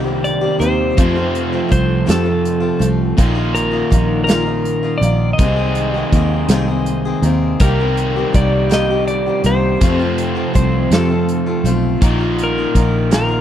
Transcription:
Already playing: C2 C3 D#3 G3 C4 G4
0.04 A#3 C4 G4
0.24 D5, closed hi-hat
0.41 A#3 C4 G4
0.59 D#2 D#3 A#3 C4 G4 C5, closed hi-hat
0.97 F2 C3 F3 A3 C4 F4, kick, closed hi-hat
1.15 F3 A3 C4 F4
1.35 closed hi-hat
1.52 F3 A3 C4 F4
1.69 C2 F3 A3 C4 F4 C5, kick, closed hi-hat
2.06 F2 C3 F3 A3 C4 F4, closed hi-hat
2.10 A4, snare
2.23 F3 A3 C4 F4
2.45 closed hi-hat
2.60 F3 A3 C4 F4
2.79 C2 F3 A3 C4 F4, closed hi-hat
3.17 A#1 A#2 D#3 A#3 D#4 F4, kick, closed hi-hat
3.35 A#3 D#4 F4
3.55 A#4, closed hi-hat
3.71 A#3 D#4 F4
3.90 A#1 D#3 A#3 D#4 F4, kick, closed hi-hat
4.24 A#2 D#3 A#4
4.28 A#3 D#4 F4, snare, closed hi-hat
4.45 A#3 D#4 F4
4.65 closed hi-hat
4.83 A#3 D#4 F4
4.98 A#1 D#3 D5
5.02 A#3 D#4 F4, closed hi-hat
5.33 D#5
5.39 C2 C3 D#3 G#3 A#3 C4 G#4, kick, closed hi-hat
5.56 A#3 C4 G#4
5.75 closed hi-hat
5.94 A#3 C4 G#4
6.12 D#2 D#3 A#3 C4 G#4, kick, closed hi-hat
6.49 C2 C3 D#3 A#3 C4 G#4, snare, closed hi-hat
6.68 A#3 C4 G#4
6.86 closed hi-hat
7.05 A#3 C4 G#4
7.22 D#2 D#3 A#3 C4 G#4, closed hi-hat
7.60 C2 C3 D#3 G3 A#3 C4 G4 A#4, kick, closed hi-hat
7.80 A#3 C4 G4
7.97 closed hi-hat
8.16 A#3 C4 G4
8.33 C2 D#3 A#3 C4 G4 D5, kick, closed hi-hat
8.70 C3 D#3 A#3 C4 G4 D#5, snare, closed hi-hat
8.90 A#3 C4 G4
9.08 D5, closed hi-hat
9.26 A#3 C4 G4
9.44 C2 D#3 A#3 C4 C5, closed hi-hat
9.48 G4
9.81 F2 C3 F3 A3 C4 F4, kick, closed hi-hat
9.99 F3 A3 C4 F4
10.18 closed hi-hat
10.35 F3 A3 C4 F4
10.54 C2 F3 A3 C4 F4 C5, kick, closed hi-hat
10.91 F2 C3 F3 A3 C4 F4 A4, snare, closed hi-hat
11.09 F3 A3 C4 F4
11.29 closed hi-hat
11.46 F3 A3 C4 F4
11.64 B1 F3 A3 C4 F4, closed hi-hat
12.02 A#1 A#2 D#3 A#3 D#4 F4, kick, closed hi-hat
12.20 A#3 D#4 F4
12.39 closed hi-hat
12.43 A#4
12.58 A#3 D#4 F4
12.75 A#1 D#3 A#3 D#4 F4, kick, closed hi-hat
13.11 A#2 D#3 A#3 D#4 F4 A#4, snare, closed hi-hat
13.28 A#3 D#4 F4

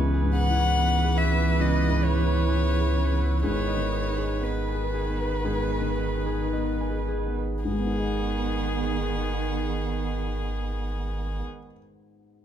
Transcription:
Already playing: C#2 E3 B3 C#4 E4 G#4 B4 G#5 B5
0.14 G#4
0.23 G#2
0.34 G#4 F#5
0.49 E4
0.54 C#4
0.77 B3
0.96 B4
1.04 G#4
1.16 C#4 E5
1.32 B3
1.38 E4
1.59 C#2 C#4 D#5
1.82 B4
1.88 G#2
2.03 B4 C#5
2.19 E4
2.26 C#4
2.49 B3 G#4
2.73 B4
2.80 G#4
2.96 C#4
3.12 B3
3.19 E4
3.43 G#1 G#2 D#3 B3 D#4 G#4 B4 C#5
3.67 D#5
3.77 D#3
3.92 D#5
4.09 D#4
4.18 G#4
4.41 D#3 B3 B4
4.68 G#5
4.74 G#4
4.94 G#4
5.09 B3
5.19 B4
5.44 G#2 G#4
5.72 G#5
5.81 D#3
5.99 G#5
6.17 D#4
6.26 G#4
6.53 B3 D#5
6.80 G#5
6.90 G#4
7.08 G#4
7.26 B3
7.37 B4
7.64 G#1 G#2 D#3 B3 D#4 G#4
7.72 G#3
7.79 B3
7.86 D#4
7.93 G#4
8.00 D#5

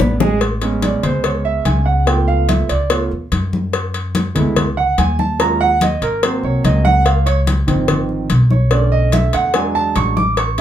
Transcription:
Already playing: B3 B4 D5
0.00 A1, high conga
0.20 G#3 G#4 G#5, low bongo, high conga
0.41 cowbell, high conga
0.62 G#3 B3 C#4, cowbell, high conga
0.82 D5, cowbell, high conga
1.03 C#2 C5, cowbell, high conga, low conga
1.24 C#5, cowbell, high conga
1.45 E5, high conga
1.65 C#2 G#5, cowbell, high conga
1.86 F#5
2.06 A3 B3 F4 G5, cowbell, high conga
2.28 F5, high conga
2.49 E5, cowbell, high conga
2.69 C#2 D5, cowbell, high conga
2.90 A3 B3 F4 C#5, cowbell, high conga
3.11 E2, high conga
3.32 F#2, cowbell, high conga
3.53 high conga
3.73 cowbell, high conga
3.94 cowbell, high conga
4.15 cowbell, high conga
4.35 C#2 G#3 A3 B3 E4, cowbell, high conga, low conga
4.56 cowbell, high conga, low conga
4.77 F#5, high conga
4.98 D#2 G#5, cowbell, high conga
5.19 A5, high conga
5.39 F#3 G#3 C#4 F4 A#5, cowbell, high conga
5.60 F#5, high conga
5.81 D#5, cowbell, high conga
6.02 G#1 A#4, cowbell, high conga
6.23 F#3 A#3 C4 C5, cowbell, high conga
6.43 C2 C#5, high conga
6.64 C#2 D#5, cowbell, high conga
6.85 F#5, high conga
7.05 F5, cowbell, high conga
7.26 C#5, cowbell, high conga
7.47 cowbell, high conga
7.67 G#1 D#3 F3 C4, cowbell, high conga, low conga
7.88 cowbell, high conga, low conga
8.09 high conga
8.30 B1, cowbell, high conga
8.51 C#5, high conga
8.71 D3 A3 C#4 D5, cowbell, high conga
8.92 D#5, high conga
9.12 E5, cowbell, high conga
9.33 E2 F#5, cowbell, high conga
9.54 F#3 G#3 D4 G#5, cowbell, high conga
9.75 A5, high conga
9.96 A1 C#6, cowbell, high conga
10.17 D6, high conga
10.37 C#6, cowbell, high conga

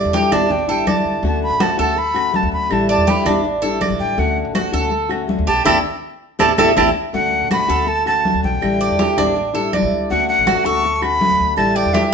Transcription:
Already playing: D3 G3 D4 E4 D5
0.05 E2
0.13 D3 G3 D4 E4 G4 G5, high conga
0.31 A1 G3 D4 E4 A5, high conga, low conga, claves
0.49 G5, muted nylon-string guitar stroke, high conga, low conga
0.68 G3 D4 E4 A4 G5, high conga
0.86 E2 D3 G3 D4 E4 D5 A5, high conga, claves
1.05 D2, high conga
1.23 D2 D3 A3 C#4 F#4 A5, high conga
1.43 B5, high conga
1.50 A1
1.59 D3 A3 C#4 F#4 A5, high conga, claves
1.77 D2 A3 C#4 F#4 A4 A5
1.96 B5, muted nylon-string guitar stroke, high conga
2.14 A3 C#4 F#4, high conga, claves
2.32 D3 A3 C#4 F#4 A5, high conga
2.43 D2
2.52 D2 B5
2.70 A1 D3 G3 D4 E4 A5, high conga, claves
2.89 D5 A5, high conga
2.97 E2
3.07 D3 G3 D4 E4 G4 B5, high conga
3.25 A1 G3 D4 E4, high conga, low conga, claves
3.44 muted nylon-string guitar stroke, high conga
3.62 G3 D4 E4 A4, high conga
3.81 D3 G3 D4 E4 D5, high conga, claves
3.90 A1
3.99 A1 G5, high conga
4.17 D2 D3 A3 C#4 F#4 F#5, high conga
4.37 high conga
4.54 D3 A3 C#4 F#4, high conga, claves
4.72 D2 A3 C#4 F#4 A4
4.91 muted nylon-string guitar stroke, high conga
5.09 A3 C#4 F#4, high conga, claves
5.28 D3 A3 C#4 F#4, high conga
5.39 D2
5.47 B1 G4 A5
5.65 A1 A3 D4 E4 G4 A4 A5, low conga, claves
6.39 A1 A3 D4 E4 G4 A4 A5, low conga, claves
6.58 A1 A3 D4 E4 G4 A4 A5, low conga, claves
6.77 A1 A3 D4 E4 G4 A4 A5, low conga, claves
7.13 D2 D3 A3 C#4 F#4 F#5, high conga
7.32 high conga
7.41 A1
7.51 D3 A3 C#4 F#4 B5, high conga, claves
7.68 D2 A3 C#4 F#4 A4
7.87 A5, muted nylon-string guitar stroke, high conga
8.06 A3 C#4 F#4 A5, high conga, claves
8.25 D3 A3 C#4 F#4, high conga
8.34 D2
8.43 B1 G5, high conga
8.61 A1 D3 G3 D4 E4, high conga, claves
8.81 D5, high conga
8.90 E2
8.98 D3 G3 D4 E4 G4, high conga
9.17 A1 G3 D4 E4, high conga, low conga, claves
9.35 muted nylon-string guitar stroke, high conga
9.54 G3 D4 E4 A4, high conga
9.73 D3 G3 D4 E4 D5, high conga, claves
9.82 A1
9.92 C#2, high conga
10.10 D2 D3 A3 C#4 F#4 F#5, high conga
10.29 F#5, high conga
10.38 A1
10.47 D3 A3 C#4 F#4, high conga, claves
10.65 D2 A3 C#4 F#4 A4 C#6
10.85 muted nylon-string guitar stroke, high conga
10.96 C#6
11.02 A3 C#4 F#4 B5, high conga, claves
11.20 D3 A3 C#4 F#4, high conga
11.30 D2
11.40 D2
11.57 A1 D3 G3 D4 E4 A5, high conga, claves
11.76 D5 G5, high conga
11.85 E2
11.93 D3 G3 D4 E4 G4 E5, high conga

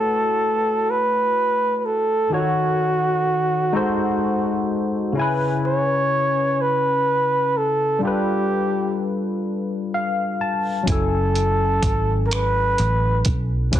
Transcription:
Already playing: A3 E4 F#4 A4 B4 C#5
0.90 B4
1.78 B4
1.85 A4
2.30 D#3 D#4 F4 F#4 A4
2.34 F#4 C#5
3.73 G#3 D#4 F#4 A4 C5
5.12 C#3 C#4
5.17 E4 G#5
5.21 B4
5.66 C#5
6.61 B4
7.57 A4
7.99 G3 D4 F4
8.04 G4 A4 B4
9.94 F5
10.41 A5
10.83 F#3 C#4
10.87 F#1 E4 A4 G#5, kick, closed hi-hat
10.92 A4
11.35 closed hi-hat
11.83 G#1, kick, closed hi-hat
12.26 A#4
12.31 B4, finger snap, closed hi-hat
12.78 A1, closed hi-hat
13.25 B1, kick, closed hi-hat
13.71 C#2 C#3 C#4 E4 G4, kick, closed hi-hat
13.75 B4 C#5

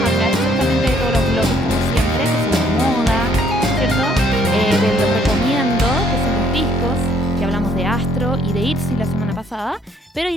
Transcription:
Already playing: C3 D#3 G3 C4 D#4 G4
0.05 F2 C5, closed hi-hat
0.33 G2 C3 D#3 C4 D#4 G4 C5, snare, closed hi-hat
0.59 D#2 C3 G3 C4 D#4 G4, closed hi-hat
0.87 F1 F2 C3 F3 G#3 C4 G#4, kick, closed hi-hat
1.14 F1 F3 G#3 C4 G#4, kick, closed hi-hat
1.41 F1 F2 C3 F3 G#3 C4 G#4, snare, closed hi-hat
1.69 F1 F2 C3 F3 G#3 C4 G#4, closed hi-hat
1.73 F3
1.97 D#2 D#3 A#3 D#4 G4, kick, closed hi-hat
2.24 A#2, closed hi-hat
2.51 E2 D#3 A#3 D#4 G4, snare, closed hi-hat
2.78 D#3 A#3 D#4 G4, closed hi-hat
3.06 F1 F2 C3 F3 G#3 C4 G#4, kick, closed hi-hat
3.34 F3 G#3 C4 G#4, kick, closed hi-hat
3.39 A#5
3.51 G#5
3.60 G#1 F2 C3 F3 G#3 C4 G#4 F5, snare, closed hi-hat
3.77 D#5
3.88 F2 C3 F3 G#3 C4 G#4 F5, closed hi-hat
4.03 D#5
4.14 C2 C3 D#3 G3 C4 D#4 G4, kick, closed hi-hat
4.19 C5
4.33 A#4
4.44 F2 C5, closed hi-hat
4.70 G2 C3 D#3 C4 D#4 G4 C5, snare, closed hi-hat
4.97 G2 C3 G3 C4 D#4 G4, closed hi-hat
5.01 C4
5.22 F1 F2 C3, kick
5.27 F3 G#3 C4, snare
5.31 F4
5.77 F1 F2 C3 F3, kick, crash
5.83 G#3 C4 F4

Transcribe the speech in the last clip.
a hablar exactamente de todos los bloques como siempre, que son de moda, ¿cierto? Eh, de los recomiendo, que son los discos, que hablamos de Astro y de ITZY la semana pasada. Pero hoy